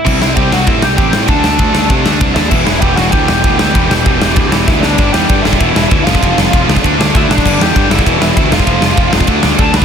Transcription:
<<
  \new Staff \with { instrumentName = "Lead electric guitar" } { \time 4/4 \key e \minor \tempo 4 = 195 <e' e''>4 <g' g''>8 <fis' fis''>8 <e' e''>8 <g' g''>8 <g' g''>4 | <a' a''>8 <a' a''>4. r4. <e' e''>8~ | <e' e''>4 <g' g''>8 <fis' fis''>8 <g' g''>4. <g' g''>8~ | <g' g''>2. <e' e''>8 <d' d''>8~ |
<d' d''>8 <g' g''>4 <e' e''>4. <e' e''>8 <f' f''>8~ | <f' f''>4. r4. <e' e''>8 <d' d''>8~ | <d' d''>8 <g' g''>4 <e' e''>4. <e' e''>8 <f' f''>8~ | <f' f''>4. r4. <a' a''>8 <b' b''>8 | }
  \new Staff \with { instrumentName = "Distorted electric guitar" } { \clef bass \time 4/4 \key e \minor <c g c'>8 <c g c'>8 <c g c'>8 <c g c'>8 <c g c'>8 <c g c'>8 <c g c'>8 <c g c'>8 | <d a d'>8 <d a d'>8 <d a d'>8 <d a d'>8 <d a d'>8 <d a d'>8 <d a d'>8 <d a d'>8 | <e, b, e>8 <e, b, e>8 <e, b, e>8 <e, b, e>8 <e, b, e>8 <e, b, e>8 <e, b, e>8 <e, b, e>8 | <e, b, e>8 <e, b, e>8 <e, b, e>8 <e, b, e>8 <e, b, e>8 <e, b, e>8 <e, b, e>8 <e, b, e>8 |
<g, d g>8 <g, d g>8 <g, d g>8 <g, d g>8 <e, b, e>8 <e, b, e>8 <e, b, e>8 <f, c f>8 | <f, c f>8 <f, c f>8 <f, c f>8 <f, c f>8 <d a d'>8 <d a d'>8 <d a d'>8 <d a d'>8 | <g, d g>8 <g, d g>8 <g, d g>8 <g, d g>8 <e, b, e>8 <e, b, e>8 <e, b, e>8 <f, c f>8 | <f, c f>8 <f, c f>8 <f, c f>8 <f, c f>8 <d a d'>8 <d a d'>8 <d a d'>8 <d a d'>8 | }
  \new Staff \with { instrumentName = "Distorted electric guitar" } { \clef bass \time 4/4 \key e \minor <c g c'>8 <c g c'>8 <c g c'>8 <c g c'>8 <c g c'>8 <c g c'>8 <c g c'>8 <c g c'>8 | <d a d'>8 <d a d'>8 <d a d'>8 <d a d'>8 <d a d'>8 <d a d'>8 <d a d'>8 <d a d'>8 | <e, b, e>8 <e, b, e>8 <e, b, e>8 <e, b, e>8 <e, b, e>8 <e, b, e>8 <e, b, e>8 <e, b, e>8 | <e, b, e>8 <e, b, e>8 <e, b, e>8 <e, b, e>8 <e, b, e>8 <e, b, e>8 <e, b, e>8 <e, b, e>8 |
<g, d g>8 <g, d g>8 <g, d g>8 <g, d g>8 <e, b, e>8 <e, b, e>8 <e, b, e>8 <f, c f>8 | <f, c f>8 <f, c f>8 <f, c f>8 <f, c f>8 <d a d'>8 <d a d'>8 <d a d'>8 <d a d'>8 | <g, d g>8 <g, d g>8 <g, d g>8 <g, d g>8 <e, b, e>8 <e, b, e>8 <e, b, e>8 <f, c f>8 | <f, c f>8 <f, c f>8 <f, c f>8 <f, c f>8 <d a d'>8 <d a d'>8 <d a d'>8 <d a d'>8 | }
  \new Staff \with { instrumentName = "Distorted electric guitar" } { \clef bass \time 4/4 \key e \minor <c g c'>4. <c g c'>2~ <c g c'>8 | <d a d'>4. <d a d'>2~ <d a d'>8 | <e, b, e>4. <e, b, e>2~ <e, b, e>8 | <e, b, e>4. <e, b, e>2~ <e, b, e>8 |
<g, d g>2 <e, b, e>4. <f, c f>8~ | <f, c f>2 <d a d'>2 | <g, d g>2 <e, b, e>4. <f, c f>8~ | <f, c f>2 <d a d'>2 | }
  \new Staff \with { instrumentName = "Picked electric bass" } { \clef bass \time 4/4 \key e \minor c,8 c,8 c,8 c,8 a,8 c,8 a,,8 a,8 | d,8 d,8 d,8 d,8 c8 d,8 c,8 ees,8 | e,,8 e,,8 e,,8 e,,8 d,8 e,,8 d,8 d,8 | e,,8 e,,8 e,,8 e,,8 d,8 e,,8 d,8 d,8 |
g,,8 e,8 g,8 g,,8 e,,8 e,,8 d,8 f,,8 | f,,8 f,,8 f,,8 cis,8 d,8 d,8 d,8 a,,8 | g,,8 e,8 g,8 g,,8 e,,8 e,,8 d,8 f,,8 | f,,8 f,,8 f,,8 f,,8 d,8 d,8 d,8 d,8 | }
  \new DrumStaff \with { instrumentName = "Drums" } \drummode { \time 4/4 <cymc bd>8 sn8 <bd cymr>8 sn8 <bd cymr>8 sn8 <bd cymr>8 sn8 | <bd cymr>8 sn8 <bd cymr>8 sn8 <bd cymr>8 sn8 <bd cymr>8 sn8 | <cymc bd>8 sn8 <bd cymr>8 sn8 <bd cymr>8 sn8 <bd cymr>8 sn8 | <bd cymr>8 sn8 <bd cymr>8 sn8 <bd cymr>8 sn8 <bd sn>8 sn8 |
<bd cymr>8 sn8 <bd cymr>8 sn16 bd16 <bd cymr>8 sn8 <bd cymr>8 sn16 bd16 | <bd cymr>8 sn8 <bd cymr>8 sn16 bd16 <bd cymr>8 sn8 <bd cymr>8 sn16 bd16 | <cymc bd>8 sn8 <bd cymr>8 sn16 bd16 <bd cymr>8 sn8 <bd cymr>8 sn16 bd16 | <bd cymr>8 sn8 <bd cymr>8 sn16 bd16 <bd cymr>8 sn8 <bd cymr>8 sn16 bd16 | }
>>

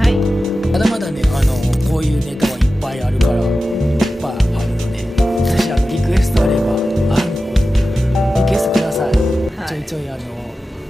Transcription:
<<
  \new Staff \with { instrumentName = "Tine electric piano" } { \time 4/4 \key g \major \tempo 4 = 76 << { r1 | r1 | r2 r16 <d'' g''>16 <b' e''>16 <a' d''>8 <fis' b'>8 r16 | } \\ { <g d' e' a' b'>1 | <bes f' a' c'' d''>2~ <bes f' a' c'' d''>8 <bes f' a' c'' f''>4. | <a e' g' b' c'' d''>2.~ <a e' g' b' c'' d''>8 <d a e' g' c''>8 | } >> }
  \new Staff \with { instrumentName = "Fingered electric bass" } { \clef bass \time 4/4 \key g \major g,,8 r16 e,,16 r8 g,,8 b,,8 b,,16 r8 g,,16 r16 g,,16 | bes,,8 r16 d,16 r8 a,,4 r16 f,,16 r8 g,,8 | a,,8 r16 fis,,16 r8 g,,8 b,,8 b,,16 r8. d,8 | }
  \new DrumStaff \with { instrumentName = "Drums" } \drummode { \time 4/4 <hh bd>16 hh16 hh16 hh16 <hh sn>16 hh16 <hh bd>16 <hh bd>16 hh16 hh16 hh16 hh16 <hh sn>16 <hh bd>16 hh16 hh16 | <hh bd>16 hh16 hh16 hh16 <hh sn>16 hh16 <hh bd>16 <hh sn>16 hh16 hh16 <hh bd>16 hh16 <hh sn>16 <hh bd>16 hh16 <hh bd>16 | <hh bd>16 hh16 hh16 hh16 <hh sn>16 hh16 <hh bd>16 <hh bd sn>16 hh16 hh16 hh16 hh16 <hh sn>16 hh16 <hho bd>16 hh16 | }
>>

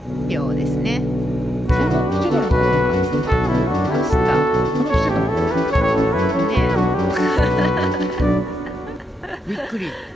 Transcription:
<<
  \new Staff \with { instrumentName = "Cornet" } { \time 2/4 \key b \minor \tempo 4 = 148 r2 | r2 | b'8 fis'8 g'8 a'8 | b'4. r8 |
a'8 e'8 fis'8 g'8 | a'4. r8 | cis''8 g'8 a'8 b'8 | cis''32 b'32 cis''16 a'8 b'8 cis''8 |
b'8 fis'8 g'8 a'8 | b'4. r8 | d''8 r4. | }
  \new Staff \with { instrumentName = "Flugelhorn" } { \time 2/4 \key b \minor r2 | r2 | fis'8 d'8 d'8 fis'8 | fis'4. r8 |
fis'8 cis'8 d'8 e'8 | fis'4. r8 | a'8 e'8 e'8 g'8 | a'32 g'32 a'16 fis'8 e'8 a'8 |
fis'8 d'8 d'8 fis'8 | fis'4. r8 | b8 r4. | }
  \new Staff \with { instrumentName = "Euphonium" } { \time 2/4 \key b \minor b2~ | b2 | r8 b8 r8 b8 | r8 b8 r8 b8 |
r8 b8 r8 b8 | r8 b8 r8 b8 | r8 cis'8 r8 cis'8 | r8 cis'8 r8 cis'8 |
r8 d'8 r8 d'8 | r8 d'8 r8 d'8 | d'8 r4. | }
  \new Staff \with { instrumentName = "Trombone" } { \clef bass \time 2/4 \key b \minor d2~ | d2 | r8 d8 r8 d8 | r8 d8 r8 d8 |
r8 d8 r8 d8 | r8 d8 r8 d8 | r8 e8 r8 e8 | r8 e8 r8 e8 |
r8 fis8 r8 fis8 | r8 fis8 r8 fis8 | fis8 r4. | }
  \new Staff \with { instrumentName = "Tuba" } { \clef bass \time 2/4 \key b \minor b,,2~ | b,,2 | b,,4 fis,8 r8 | b,,4 fis,8 r8 |
b,,4 fis,8 r8 | b,,4 b,,8 r8 | a,,4 e,8 r8 | a,,4 fis,8 r8 |
b,,4 fis,8 r8 | b,,4 fis,8 r8 | b,,8 r4. | }
  \new DrumStaff \with { instrumentName = "Drums" } \drummode { \time 2/4 r4 r4 | r4 r4 | bd16 sn16 sn8 sn16 sn16 sn16 sn16 | bd16 sn16 sn8 sn16 sn16 sn16 sn16 |
bd16 sn16 sn8 sn16 sn16 sn16 sn16 | bd16 sn16 sn8 sn16 sn16 sn16 sn16 | bd16 sn8. sn16 sn16 sn16 sn16 | bd16 sn16 sn8 sn16 sn16 sn16 sn16 |
bd16 sn16 sn8 sn16 sn16 sn16 sn16 | bd16 sn16 sn8 sn16 sn16 sn16 sn16 | bd4 r4 | }
>>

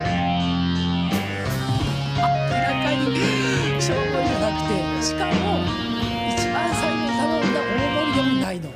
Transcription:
<<
  \new Staff \with { instrumentName = "Analog synth lead" } { \time 6/8 \key f \minor \tempo 4. = 57 f'4 r2 | f''16 ees''16 f''16 ees''16 c''16 bes'16 c''16 bes'16 aes'16 f'16 aes'16 f'16 | ees'8 ees'2 r8 | f'8 aes'8 bes'8 c''4. | }
  \new Staff \with { instrumentName = "Distorted electric guitar" } { \time 6/8 \key f \minor <f, f>4. <g, g>8 <c c'>8 <des des'>8~ | <des des'>8 <c c'>4. <des des'>8 <ees ees'>8 | <ees ees'>4. <f f'>8 <bes bes'>8 <bes bes'>8~ | <bes bes'>8 <bes bes'>4. <bes bes'>8 <c' c''>8 | }
  \new Staff \with { instrumentName = "Fingered electric bass" } { \clef bass \time 6/8 \key f \minor f,,4. g,,8 c,8 des,8~ | des,8 c,4. des,8 ees,8 | ees,4. f,8 bes,8 bes,8~ | bes,8 bes,4. bes,8 c8 | }
  \new DrumStaff \with { instrumentName = "Drums" } \drummode { \time 6/8 <hh bd>8 hh8 hh8 <hh sn>8 <hh bd>8 <hh bd>8 | <hh bd>8 <hh bd>8 hh8 <hh sn>8 <hh bd>8 <hh bd>8 | <hh bd>8 hh8 hh8 <hh sn>8 <hh bd>8 <hh bd>8 | <hh bd>8 <hh bd>8 hh8 <hh sn>8 <hh bd>8 <hh bd>8 | }
>>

